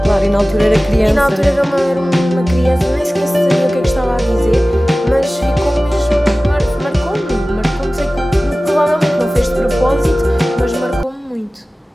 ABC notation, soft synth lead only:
X:1
M:4/4
L:1/8
Q:"Swing 16ths" 1/4=87
K:Gm
V:1 name="Soft synth lead"
d4- d z3 | d3 c B3 d- | d4- d z3 | d3 c B3 d |]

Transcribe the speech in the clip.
Claro, e na altura era criança. E na altura né? era, uma, era uma criança, nem sequer sabia o que é que estava a dizer, mas ficou mesmo. Mar, marcou-me. Marcou-me. Sei que provavelmente não fez de propósito, mas marcou-me muito.